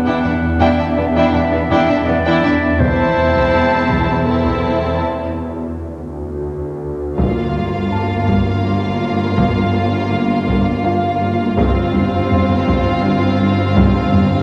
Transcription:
Already playing: synth drone E2, felt piano G4 E5, clarinet F#5
0.05 cello section E2, viola section D4, violin section E4 G5
0.23 double bass section E1, cello section E2, viola section D4, violin section D4 E5
0.60 double bass section E1, cello section E2, viola section D4, violin section E4 G5, felt piano D5, clarinet E5
0.78 cello section E2, viola section D4, violin section D4 E5
0.97 double bass section E1, cello section E2 E3, violin section B3 D5, viola section D4
1.15 cello section E2, viola section D4, violin section E4 G5
1.33 double bass section E1, cello section E2, viola section D4, violin section D4 E5, felt piano F#5
1.52 cello section E2, violin section B3 D5, viola section D4
1.70 double bass section E1, cello section E2, viola section D4, violin section E4 G5
1.89 cello section E2, viola section D4, violin section D4 E5
2.06 double bass section E1, cello section E2, violin section B3 D5, viola section D4, clarinet D5
2.25 cello section E2, viola section D4, violin section E4 G5
2.43 double bass section E1, cello section E2, viola section D4, violin section D4 E5
2.79 double bass section E1, synth drone E2, cello section E2, viola section C4, violin section E4 A5, clarinet C5, taiko
3.16 cello section E3
3.35 taiko
3.53 cello section E2
3.89 cello section E2, taiko
4.25 cello section E2, viola section C4, violin section E4 A5, clarinet A4
4.44 taiko
4.63 cello section E2
4.98 synth drone D2
7.18 double bass section G1, synth drone G1, cello section G2, viola section A#3, violin section F4 F5, taiko
7.55 cello section G3
7.92 cello section G2, felt piano A5
8.28 cello section G2, taiko
8.65 cello section G3
9.02 cello section G2
9.38 cello section G2, taiko
9.76 cello section G3
10.12 cello section G2
10.48 cello section G2, taiko
10.84 cello section G3, felt piano F4 F5
11.21 cello section G2
11.57 synth drone G1, double bass section G1, cello section G2, viola section C4, violin section F4 F5, taiko
11.94 cello section G3, taiko low
12.31 cello section G2, taiko low
12.49 taiko low
12.67 cello section G2, taiko
13.04 cello section G3
13.41 cello section G2
13.77 cello section G2, taiko
14.14 cello section G3, taiko low

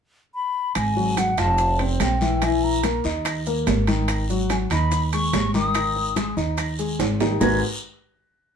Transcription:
0.35 flute B5
0.75 upright bass G#1, flute G#5, high bongo, high conga, high timbale, long guiro, claves, maracas
0.96 grand piano F#3 F#4, high bongo, high conga
1.17 flute F#5, high bongo, high conga, high timbale, low timbale, short guiro, maracas
1.38 upright bass F1, grand piano F4 F5, flute A5, high bongo, high conga, high timbale, short guiro, claves, maracas
1.58 high bongo, high conga, long guiro, maracas
1.79 grand piano C4 C5, high conga, high timbale
2.00 upright bass A#1, flute G5, high bongo, low bongo, high conga, high timbale, low timbale, short guiro, claves, maracas
2.21 grand piano E3 E4, high bongo, high conga, short guiro, maracas
2.42 grand piano E3 E4, flute G#5, high bongo, high conga, high timbale, long guiro, claves, maracas
2.63 flute A#5, high bongo, high conga
2.83 grand piano A#3 A#4, high bongo, high conga, high timbale, low timbale, short guiro, maracas
3.04 upright bass D#2, grand piano D#4 D#5, high bongo, high conga, short guiro, maracas
3.25 high bongo, high conga, high timbale, long guiro, claves, maracas
3.46 grand piano A#3 A#4, high conga, maracas
3.67 upright bass G#1, high bongo, low bongo, high conga, high timbale, low timbale, short guiro, maracas
3.87 grand piano D#3 D#4, high bongo, high conga, high timbale, short guiro, maracas
4.08 high bongo, high timbale, long guiro, claves, maracas
4.29 grand piano F#3 F#4, high bongo, high conga, maracas
4.50 flute G#5, high bongo, high conga, high timbale, low timbale, short guiro, maracas
4.70 upright bass D#2, grand piano D#4 D#5, flute B5, high bongo, high conga, high timbale, short guiro, claves, maracas
4.91 high bongo, high conga, long guiro, maracas
5.13 grand piano G#3 G#4, flute C#6, high conga, high timbale, maracas
5.33 upright bass G#1, high bongo, low bongo, high conga, high timbale, low timbale, short guiro, claves, maracas
5.54 grand piano D#3 D#4, flute D#6, high bongo, high conga, short guiro, maracas
5.75 grand piano D#3 D#4, high bongo, high timbale, long guiro, claves, maracas
5.96 high bongo, high conga
6.16 grand piano G#3 G#4, high bongo, high conga, high timbale, low timbale, short guiro, maracas
6.37 upright bass D#2, grand piano D#4 D#5, high bongo, high conga, short guiro, maracas
6.58 high bongo, high conga, high timbale, long guiro, claves, maracas
6.79 grand piano G#3 G#4, high conga, maracas
6.99 upright bass G#1, high bongo, low bongo, high conga, high timbale, short guiro, maracas
7.20 grand piano D#3 D#4, high bongo, high conga, low timbale, short guiro, maracas
7.40 upright bass G#1, grand piano G#3 D#4 F#4 G#4 A#4 B4, flute G#6, low bongo, low conga, low timbale, long guiro, claves, maracas

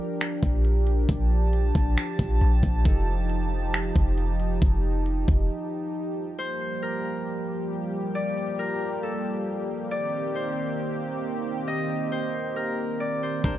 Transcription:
Already playing: analog synth pad F3 D4 G4 A#4, nylon-string guitar G3 D4 A#4
0.21 finger snap, closed hi-hat
0.43 808-style bass A#1, kick, closed hi-hat
0.65 closed hi-hat
0.87 closed hi-hat
1.09 808-style bass A#1, analog synth pad A5, kick, closed hi-hat
1.53 closed hi-hat
1.75 808-style bass A#1, kick
1.97 finger snap, closed hi-hat
2.19 808-style bass A#1, kick, closed hi-hat
2.41 808-style bass A#1, closed hi-hat
2.63 808-style bass A#1, kick, closed hi-hat
2.85 808-style bass F1, nylon-string guitar D#4 A4, analog synth pad D#4, kick, closed hi-hat
3.30 closed hi-hat
3.74 finger snap, closed hi-hat
3.96 808-style bass F1, kick, closed hi-hat
4.18 closed hi-hat
4.40 closed hi-hat
4.62 808-style bass F1, kick, closed hi-hat
5.06 closed hi-hat
5.28 808-style bass F1, kick, open hi-hat
6.38 analog synth pad F3 G3 A#3 G4, harp C5
6.82 harp A#4
8.15 harp D5
8.59 harp A#4
9.03 harp A4
9.91 analog synth pad D#3 C4 G4, harp D5
10.35 harp C5
11.68 harp D#5
12.12 harp C5
12.56 harp A#4
13.00 harp D5
13.23 harp C5
13.44 808-style bass A#1, analog synth pad F3 D4 G4, nylon-string guitar G3 D4 A#4, synth pluck D4, harp C5, kick, closed hi-hat

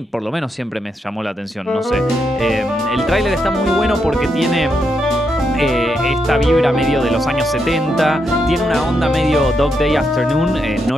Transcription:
1.66 tenor saxophone A3
1.84 tenor saxophone B3
1.91 upright bass C2, upright piano G3 B3 D4 E4, kick, open hi-hat
2.09 tenor saxophone C4, alto saxophone C5, snare, ride
2.38 upright bass B1, tenor saxophone D4, alto saxophone D5, open hi-hat
2.49 upright bass G1, tenor saxophone C4, alto saxophone C5, kick, open hi-hat
2.68 tenor saxophone D4, alto saxophone D5
2.79 cross-stick, closed hi-hat
2.95 upright bass D#2, upright piano G3 A#3 D4 G4, tenor saxophone E4, alto saxophone E5, snare
3.07 upright bass E1, tenor saxophone C4, alto saxophone C5, kick, open hi-hat
3.18 snare
3.25 tenor saxophone D4, alto saxophone D5, snare
3.37 tenor saxophone E4, alto saxophone E5, closed hi-hat
3.54 upright piano G3 A#3 C#4 F4, tenor saxophone D4, alto saxophone D5, muted upright bass stroke, open hi-hat
3.65 upright bass D#2, tenor saxophone F4, alto saxophone F5, kick, snare, open hi-hat
3.82 upright piano G3 A#3 C#4 F4, kick
3.95 tenor saxophone A3, alto saxophone A4, cross-stick, closed hi-hat
4.03 upright bass F2
4.13 upright bass D#2, tenor saxophone B3, alto saxophone B4, open hi-hat
4.23 upright bass D2, upright piano F3 A3 C4 E4, kick, open hi-hat
4.42 tenor saxophone C4, alto saxophone C5, snare, ride
4.61 upright bass E2
4.69 upright bass C2, upright piano F3 A3 C4 G4, alto saxophone D5, kick, open hi-hat
4.73 tenor saxophone D4
4.81 upright bass A1, tenor saxophone C4, alto saxophone C5, kick, open hi-hat
4.98 tenor saxophone D4, alto saxophone D5
5.10 cross-stick, snare, closed hi-hat
5.27 tenor saxophone E4, alto saxophone E5, kick, open hi-hat
5.37 upright bass G1, upright piano F3 A3 B3 D4, tenor saxophone C4, alto saxophone C5, kick, open hi-hat
5.57 tenor saxophone D4, alto saxophone D5
5.67 tenor saxophone E4, alto saxophone E5, closed hi-hat
5.84 tenor saxophone D4, alto saxophone D5, muted upright bass stroke
5.95 upright bass B1, tenor saxophone F4, alto saxophone F5, kick, open hi-hat
6.24 tenor saxophone A3, alto saxophone A4, cross-stick, closed hi-hat
6.42 tenor saxophone B3, alto saxophone B4, kick, ride
6.53 upright bass C2
6.71 upright piano G3 A3 D4 E4, tenor saxophone C4, alto saxophone C5
6.81 upright bass G#1, closed hi-hat
7.00 upright piano G3 B3 C4 E4, tenor saxophone D4, alto saxophone D5, open hi-hat
7.10 upright bass A1, alto saxophone C5, kick, open hi-hat
7.16 tenor saxophone C4
7.28 alto saxophone D5
7.33 tenor saxophone D4
7.40 cross-stick, closed hi-hat
7.58 alto saxophone E5, snare, open hi-hat
7.63 tenor saxophone E4
7.68 upright bass D2, alto saxophone C5, kick, open hi-hat
7.72 tenor saxophone C4
7.86 upright piano F3 A3 C4 E4, alto saxophone D5
7.92 tenor saxophone D4
7.97 alto saxophone E5, closed hi-hat
8.02 tenor saxophone E4
8.26 upright bass G1, upright piano F3 A3 B3 D4, alto saxophone F5, kick, snare, open hi-hat
8.31 tenor saxophone F4
8.44 kick
8.56 tenor saxophone A3, alto saxophone A4, cross-stick, closed hi-hat
8.72 upright bass B1, alto saxophone B4, snare, ride
8.77 tenor saxophone B3
8.83 upright bass C2, upright piano E3 G3 B3 D4
9.03 tenor saxophone C4, alto saxophone C5
9.13 closed hi-hat
9.23 snare
9.31 tenor saxophone D4, alto saxophone D5, snare, open hi-hat
9.42 upright bass G1, kick, open hi-hat
9.61 tenor saxophone C4, alto saxophone C5
9.71 alto saxophone D5, cross-stick, closed hi-hat
9.76 tenor saxophone D4
9.88 upright bass F#2, upright piano F#3 A3 C#4 D#4, alto saxophone D#5, open hi-hat
9.94 tenor saxophone D#4
10.00 upright bass B1, kick, open hi-hat
10.29 closed hi-hat
10.46 upright bass A1, upright piano F#3 A3 C#4 D#4, open hi-hat
10.57 upright bass F#1
10.75 upright piano F#3 A3 C#4 D#4, snare
10.87 snare

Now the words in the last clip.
por lo menos, siempre me llamó la atención. No sé. Eh, el tráiler está muy bueno porque tiene eh, esta vibra medio de los años 70, tiene una onda medio Dog Day Afternoon, eh,